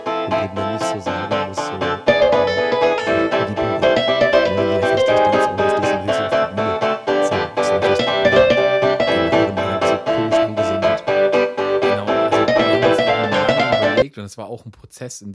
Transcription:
X:1
M:4/4
L:1/8
Q:"Swing" 1/4=240
K:Am
V:1 name="Steel-string acoustic guitar"
z8 | z8 | d c B A2 B ^G A- | A6 c e- |
[K:C] e d c B3 z c- | c3 z4 z | z8 | z6 B e- |
e d c d3 z e- | e3 z4 z | z8 | z8 |
[K:Am] z3 ^d e G B e | f A c e f e d c |]
V:2 name="Steel-string acoustic guitar"
[F,CEA] z [F,CEA] z [F,CEA] z [F,CEA] z | [D,F,CDA] z [D,F,CDA] z [D,F,CDA] z [D,F,CDA] z | [E,B,D^G] z [E,B,DG] z [E,B,DG] z [E,B,DG] z | [A,,E,G,CEA] z [A,,E,G,CEA] z [A,,E,G,CEA] z [A,,E,G,CEA] z |
[K:C] [C,G,CEG] z [C,G,CEG] z [C,G,CEG] z [C,G,CEG] z | [_A,,_E,G,C_E_A] z [A,,E,G,CEA] z [A,,E,G,CEA] z [A,,E,G,CEA] z | [D,A,C^FA] z [D,A,CFA] z [D,A,CFA] z [D,A,CFA] z | [G,,D,F,B,DG] z [G,,D,F,B,DG] z [G,,D,F,B,DG] z [G,,D,F,B,DG] z |
[C,G,CDG] z [C,G,CDG] z [C,G,CDG] z [C,G,CDG] z | [A,,E,G,CEA] z [A,,E,G,CEA] z [A,,E,G,CEA] z [A,,E,G,CEA] z | [D,F,A,E] z [D,F,A,E] z [D,F,A,E] z [D,F,A,E] z | [G,,D,G,B,DG] z [G,,D,G,B,DG] z [G,,D,G,B,DG] z [G,,D,G,B,DG] z |
[K:Am] [A,,E,G,CEA] z [A,,E,G,CEA] z [A,,E,G,CEA] z [A,,E,G,CEA] z | [D,F,CDA] z [D,F,CDA] z [D,F,CDA] z [D,F,CDA] z |]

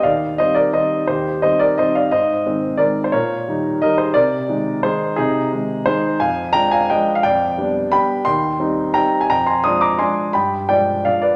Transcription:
X:1
M:3/4
L:1/16
Q:1/4=174
K:Cm
V:1 name="Grand piano"
[df]4 [ce]2 [Bd]2 [ce]4 | [Gc]4 [ce]2 [Bd]2 [ce]2 [df]2 | [ce]8 [Bd]3 c | [B_d]8 [Be]2 [Ac]2 |
[Bd]8 [Ac]4 | [EA]8 [Ac]4 | [fa]4 [gb]2 [fa]2 [eg]3 f | [dg]8 [g=b]4 |
[gc']8 [gb]3 a | [gb]2 [ac']2 [c'e']2 [bd']2 [ac']4 | [g=b]4 [dg]4 [df]2 [=Bd]2 |]
V:2 name="Grand piano" clef=bass
E,,4 [E,G,C]4 [E,G,C]4 | E,,4 [E,G,C]4 [E,G,C]4 | A,,4 [E,A,C]4 [E,A,C]4 | B,,4 [E,G,E]4 [E,G,E]4 |
C,4 [E,A,E]4 [E,A,E]4 | C,4 [E,A,E]4 [E,A,E]4 | F,,4 [F,A,D]4 [F,A,D]4 | F,,4 [G,=B,D]4 [G,B,D]4 |
E,,4 [G,CE]4 [G,CE]4 | F,,4 [F,A,D]4 [F,A,D]4 | G,,4 [F,A,D]4 [F,A,D]4 |]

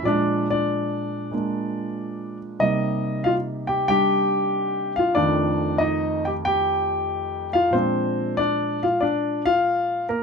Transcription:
X:1
M:4/4
L:1/8
Q:"Swing" 1/4=94
K:Bbmix
V:1 name="Grand piano"
[Dd] [Dd]6 z | e2 [Ff] [Gg] [Gg]3 [Ff] | [Dd]2 [Ee] [Gg] [Gg]3 [Ff] | [Cc]2 [Dd] [Ff] [Dd] [Ff]2 [B,B] |]
V:2 name="Grand piano" clef=bass
[B,,F,A,]4 [A,B,D]4 | [C,G,B,E]4 [G,D]4 | [F,,E,F,=A,]8 | [B,,F,A,D]8 |]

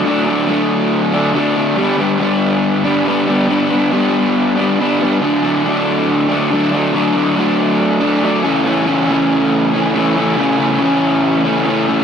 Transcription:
X:1
M:4/4
L:1/8
Q:1/4=140
K:D
V:1 name="Overdriven electric guitar"
[D,F,A,D] [F,A,D] [D,F,A,D]3 [F,A,D] [D,F,A,D] [F,A,D] | [G,,D,G,B,D] [G,B,D] [G,,D,G,B,D]3 [G,B,D] [D,G,B,D] [G,B,D] | [G,,D,G,B,D] [G,B,D] [G,,D,G,B,D]3 [G,B,D] [D,G,B,D] [G,B,D] | [D,F,A,D] [F,A,D] [D,F,A,D]3 [F,A,D] [D,F,A,D] [F,A,D] |
[D,F,A,D] [F,A,D] [D,F,A,D]3 [F,A,D] [D,F,A,D] [C,E,A,C] | [C,E,A,C] [E,A,C] [C,E,A,C]3 [E,A,C] [C,E,A,C] [E,A,C] | [C,E,A,C] [E,A,C] [C,E,A,C]3 [E,A,C] [C,E,A,C] [E,A,C] |]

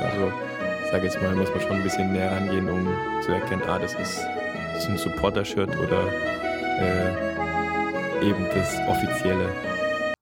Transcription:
X:1
M:6/8
L:1/16
Q:3/8=106
K:E
V:1 name="Accordion"
d2 B2 c2 d6 | c2 B2 d2 e2 f2 f2 | e2 c2 c2 A4- A3/2 B/2 | c2 B2 d2 e2 f2 d2 |
e8 z4 | c2 B2 d2 e2 f2 f2 | e2 c3/2 d/2 c2 G6 | c2 B2 d2 e2 f2 f2 |
d2 B2 c2 d6 |]
V:2 name="Fiddle"
d2 B2 c2 d6 | c2 B2 d2 e2 f2 f2 | e2 c2 c2 A6 | c2 B2 d2 e2 f2 d2 |
e8 z4 | c2 B2 d2 e4 f2 | e2 c2 c2 G6 | c2 B2 d2 e2 f2 f2 |
d2 B2 c2 d6 |]
V:3 name="Harp"
z12 | z12 | z12 | z12 |
z12 | c2 B2 d2 e2 f2 f2 | e2 c2 c2 G6 | c2 B2 d2 e2 f2 f2 |
d2 B2 c2 d6 |]
V:4 name="Upright piano"
B,,2 [B,CD]2 [B,CD]2 F,,2 [B,CD]2 [B,CD]2 | E,,2 [G,EF]2 [G,EF]2 B,,,2 [G,EF]2 [G,EF]2 | F,,2 [A,EF]2 [A,EF]2 C,,2 [A,EF]2 [A,EF]2 | B,,2 [B,DG]2 [B,DG]2 F,,2 [B,DG]2 [B,DG]2 |
E,,2 [B,EG]2 [B,EG]2 B,,,2 [B,EG]2 [B,EG]2 | [E,,,E,,]2 [B,EF]2 [B,EF]2 B,,,2 [B,EF]2 [B,EF]2 | [E,,,E,,]2 [G,CE]2 [G,CE]2 E,,2 [G,CE]2 [G,CE]2 | [F,,,F,,]2 [F,A,E]2 [F,A,E]2 C,,2 [F,A,E]2 [F,A,E]2 |
[B,,,B,,]2 [B,CD]2 [B,CD]2 F,,2 [B,CD]2 [B,CD]2 |]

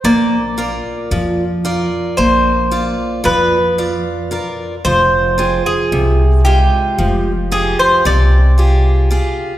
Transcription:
X:1
M:9/8
L:1/16
Q:3/8=37
K:none
V:1 name="Bouzouki"
d8 c4 B4 z2 | c3 _A3 G4 A c d4 z2 |]
V:2 name="Steel-string acoustic guitar"
_B,2 [F_Bd]2 F,2 [FBd]2 B,2 [Fd]2 F,2 [Fd]2 [FBd]2 | F,2 [F_Ag]2 C,2 [_A,FG]2 F,2 [FGA]2 C,2 [FGA]2 [FGA]2 |]
V:3 name="Upright bass" clef=bass
_B,,,4 F,,4 B,,,4 F,,6 | F,,,4 C,,4 F,,,4 C,,6 |]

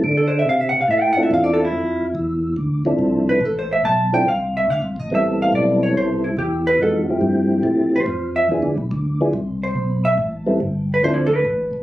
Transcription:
X:1
M:4/4
L:1/16
Q:"Swing" 1/4=142
K:Ddor
V:1 name="Hollow-body jazz guitar"
z A c e f e ^f =f e g ^f e =f d A E- | E3 z8 z3 B2 | (3A2 c2 e2 a2 g2 f2 e2 f2 ^d2 | e2 f2 d2 ^c2 =c2 E2 G2 B2 |
A2 z8 c4 e2 | z8 z2 c4 e2 | z6 z B c E A B4- B |]
V:2 name="Tonewheel organ"
z8 z2 [CDEFA]6 | z8 z2 [F,CDEA]6 | z6 [F,CDEA]2 z8 | [G,B,CEA]8- [G,B,CEA]2 z6 |
[E,^G,B,^D^F]2 [=F,A,CE=G]8 z6 | [F,B,DE^G]2 z4 [F,B,DEG]2 z8 | z2 [G,B,CEA]2 z4 [F,CDEA]2 z6 |]
V:3 name="Tonewheel organ" clef=bass
D,4 C,2 C,2 A,,4 E,,4 | F,,4 E,,4 D,,2 D,,2 C,,4 | A,,,4 B,,,4 C,,4 (3D,,2 C,,2 A,,,2 | A,,,4 B,,,4 C,,4 E,,4 |
F,,4 G,,4 A,,4 F,,4 | (3E,,2 D,,2 B,,,2 D,,4 C,,4 B,,,4 | A,,,4 G,,,4 D,,4 A,,,2 A,,,2 |]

